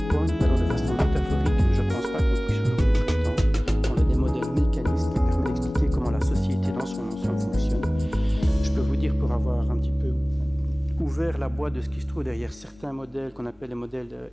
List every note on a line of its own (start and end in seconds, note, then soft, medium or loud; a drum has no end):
0.00 0.39 E3 medium
0.00 0.40 G#3 medium
0.00 0.41 C#4 medium
0.00 0.42 D#4 medium
0.00 0.24 G#4 loud
0.00 0.42 G#4 medium
0.10 0.32 D#2 medium
0.10 cross-stick loud
0.10 shaker medium
0.27 0.90 E4 loud
0.27 shaker medium
0.39 0.71 E2 loud
0.39 1.13 E3 medium
0.39 1.13 G#3 medium
0.39 1.13 B3 medium
0.39 1.13 C#4 medium
0.39 1.14 G#4 medium
0.39 kick loud
0.39 shaker medium
0.57 shaker medium
0.70 0.92 B1 medium
0.70 cross-stick loud
0.70 mid tom medium
0.70 shaker soft
0.87 1.49 F#4 loud
0.87 shaker medium
0.99 1.21 C#2 loud
0.99 kick medium
0.99 cross-stick medium
0.99 clap loud
0.99 shaker medium
1.16 shaker medium
1.28 1.51 C#2 medium
1.28 1.52 E3 medium
1.28 1.52 G#3 medium
1.28 1.52 B3 medium
1.28 1.53 C#4 medium
1.28 1.53 G#4 medium
1.28 shaker medium
1.46 1.90 G#4 loud
1.46 kick medium
1.46 cross-stick medium
1.46 shaker medium
1.58 1.92 F#2 loud
1.58 1.82 A#3 medium
1.58 1.82 C#4 medium
1.58 1.83 F#4 medium
1.58 kick loud
1.58 shaker medium
1.75 shaker medium
1.88 2.76 A#3 medium
1.88 2.77 C#4 medium
1.88 2.77 F#4 medium
1.88 2.81 A#4 loud
1.88 open hi-hat soft
1.88 shaker soft
2.05 cross-stick medium
2.05 shaker medium
2.19 kick loud
2.19 shaker medium
2.35 shaker medium
2.49 2.70 G#2 medium
2.49 shaker medium
2.65 mid tom medium
2.65 shaker medium
2.77 3.00 G#1 loud
2.77 3.50 B3 medium
2.77 3.51 D#4 medium
2.77 3.51 G#4 medium
2.77 3.68 B4 loud
2.77 kick loud
2.77 snare medium
2.77 shaker medium
2.94 snare medium
2.94 shaker medium
3.08 3.29 D#2 medium
3.08 snare medium
3.08 shaker medium
3.25 shaker medium
3.37 3.59 G#1 medium
3.37 kick medium
3.37 snare medium
3.37 shaker medium
3.54 snare medium
3.54 shaker medium
3.66 3.89 G#1 loud
3.66 3.89 B3 medium
3.66 3.90 D#4 medium
3.66 3.91 G#4 medium
3.66 snare loud
3.66 shaker medium
3.84 snare loud
3.84 shaker loud
3.96 4.30 C#2 loud
3.96 4.19 E3 medium
3.96 4.20 C#4 medium
3.96 4.20 D#4 medium
3.96 4.20 G#4 medium
3.96 kick loud
3.96 shaker medium
4.13 shaker soft
4.26 4.71 E3 medium
4.26 4.72 C#4 medium
4.26 4.72 D#4 medium
4.26 4.73 G#4 loud
4.26 shaker soft
4.42 cross-stick medium
4.42 shaker medium
4.57 kick loud
4.57 shaker medium
4.73 shaker medium
4.85 5.07 D#2 medium
4.85 5.13 E3 medium
4.85 5.15 C#4 medium
4.85 5.16 D#4 medium
4.85 5.16 G#4 loud
4.85 cross-stick medium
4.85 shaker medium
5.03 shaker medium
5.15 5.46 E2 loud
5.15 6.11 E3 medium
5.15 6.11 B3 medium
5.15 6.12 C#4 medium
5.15 6.12 G#4 loud
5.15 kick loud
5.15 shaker medium
5.32 shaker medium
5.46 5.67 B1 medium
5.46 cross-stick loud
5.46 shaker soft
5.62 shaker medium
5.75 5.97 C#2 loud
5.75 kick medium
5.75 cross-stick loud
5.75 shaker medium
5.92 shaker medium
6.05 6.26 C#2 medium
6.05 shaker medium
6.21 kick medium
6.21 cross-stick medium
6.21 shaker medium
6.34 6.68 F#2 loud
6.34 6.57 F#3 medium
6.34 6.57 A#3 medium
6.34 6.58 C#4 medium
6.34 6.58 A#4 medium
6.34 shaker medium
6.51 shaker soft
6.63 7.09 F#3 medium
6.63 7.09 A#3 medium
6.63 7.10 C#4 medium
6.63 7.10 A#4 loud
6.63 shaker soft
6.80 cross-stick medium
6.80 shaker medium
6.94 shaker medium
7.11 shaker medium
7.23 7.45 G#2 medium
7.23 7.53 F#3 medium
7.23 7.53 A#3 medium
7.23 7.54 C#4 medium
7.23 7.54 A#4 medium
7.23 shaker soft
7.40 shaker medium
7.52 7.75 G#1 loud
7.52 8.37 G#3 medium
7.52 8.42 B3 medium
7.52 8.40 D#4 medium
7.52 8.43 B4 loud
7.52 shaker medium
7.69 shaker medium
7.83 8.05 D#2 medium
7.83 cross-stick loud
7.83 shaker soft
8.00 shaker medium
8.12 8.34 G#1 medium
8.12 cross-stick medium
8.12 shaker medium
8.29 shaker medium
8.38 12.44 G#3 medium
8.38 12.47 D#4 medium
8.43 12.49 C#2 medium
8.43 12.50 E4 medium
8.43 kick loud
8.43 crash medium
8.48 12.54 C#5 medium